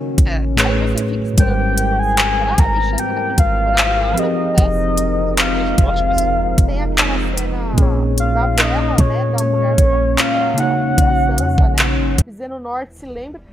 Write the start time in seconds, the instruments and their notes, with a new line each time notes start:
Already playing: tine electric piano C#3 A#3 D#4 F#4 C#5, ambient pad D#3 F#3 C#4
0.18 808-style bass A1, kick, closed hi-hat
0.56 tine electric piano A2 A3 G#4 B4, ambient pad E3, clap, closed hi-hat
0.60 tine electric piano C#5
0.98 closed hi-hat
1.33 tine electric piano G#2 G#3
1.38 808-style bass G#1, tine electric piano G3 A#4, ambient pad C4 A#4, soft synth lead G5, kick, closed hi-hat
1.42 tine electric piano C5
1.78 closed hi-hat
1.99 soft synth lead G#5
2.17 clap, closed hi-hat
2.58 808-style bass G#1, soft synth lead A#5, kick, closed hi-hat
2.98 soft synth lead G5, closed hi-hat
3.38 808-style bass G#1, soft synth lead F5, kick, closed hi-hat
3.78 clap, closed hi-hat
4.13 tine electric piano F3 C4
4.17 ambient pad F3 G#3 D#4, tine electric piano G4 G#4, soft synth lead D#5, closed hi-hat
4.22 tine electric piano D#5
4.58 808-style bass F1, soft synth lead D#5, kick, closed hi-hat
4.97 closed hi-hat
5.37 soft synth lead F5, clap, closed hi-hat
5.78 808-style bass F1, kick, closed hi-hat
6.18 closed hi-hat
6.58 808-style bass F1, kick, closed hi-hat
6.98 clap, closed hi-hat
7.37 closed hi-hat
7.73 tine electric piano A#2 A#3
7.77 808-style bass A#1, ambient pad G#3 A#3 C#4, tine electric piano C#4 G#4, kick, closed hi-hat
7.82 tine electric piano C#5
8.18 soft synth lead F5, closed hi-hat
8.58 soft synth lead D#5, clap, closed hi-hat
8.98 808-style bass A#2, soft synth lead C#5, kick, closed hi-hat
9.38 soft synth lead C#5, closed hi-hat
9.78 808-style bass A#1, kick, closed hi-hat
10.18 soft synth lead F5, clap, closed hi-hat
10.54 tine electric piano C#3 A#3, closed hi-hat
10.58 ambient pad D#3 F#3, tine electric piano D#4 F#4, soft synth lead F#5
10.63 tine electric piano C#5
10.98 808-style bass A#1, kick, closed hi-hat
11.38 808-style bass F2, closed hi-hat
11.58 808-style bass A#1, kick
11.78 clap, closed hi-hat
11.99 808-style bass G#1
12.18 808-style bass A#1, kick, closed hi-hat